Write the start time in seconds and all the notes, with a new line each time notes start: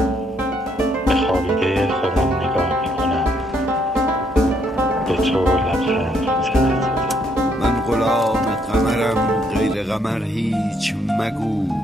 Already playing: A2 C4 E4 F#4 A4
0.11 djembe slap
0.39 C4 G5, djembe tone
0.52 F#5
0.66 E5, djembe slap
0.79 A3 D5, djembe tone
0.94 C5
1.06 C4 B4, djembe bass
1.21 A4, djembe slap
1.34 C5, djembe tone
1.49 A3 B4
1.62 A4
1.76 G4, djembe slap, djembe tone
1.89 C4 F#4, djembe slap
2.04 E4
2.16 C3, djembe tone, djembe bass
2.31 F#4, djembe slap
2.44 C4
2.58 E4, djembe slap, djembe tone
2.71 C4
2.86 djembe slap
2.98 C4, djembe tone
3.13 G4
3.26 E4 G4, djembe slap, djembe bass
3.54 D4, djembe tone
3.68 C4
3.95 C4, djembe slap, djembe tone
4.08 E4, djembe slap
4.36 A2, djembe tone, djembe bass
4.51 D5, djembe slap
4.63 A4
4.78 C4, djembe slap, djembe tone
4.91 A4
5.06 djembe slap
5.18 A3, djembe tone
5.33 E5
5.46 C4 E5, djembe slap, djembe bass
5.73 B4, djembe tone
5.87 A3
6.14 A4, djembe slap, djembe tone
6.27 C4, djembe slap
6.55 C3, djembe tone, djembe bass
6.69 F#4, djembe slap
6.82 C4
6.96 E4, djembe slap, djembe tone
7.09 C4
7.24 djembe slap
7.36 C4, djembe tone
7.51 G4
7.64 E4 G4, djembe slap, djembe bass
7.91 D4, djembe tone
8.07 C4
8.34 C4, djembe slap, djembe tone
8.47 E4, djembe slap
8.74 A2, djembe tone, djembe bass
8.88 D5
9.01 A4, djembe slap
9.16 C4, djembe slap, djembe tone
9.28 A4
9.43 djembe slap
9.55 A3, djembe tone
9.71 E5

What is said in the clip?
به خوابیده خودم نگاه می کنم به تو لبخند می زند من غلام قمرم غیر قمر هیچ مگو.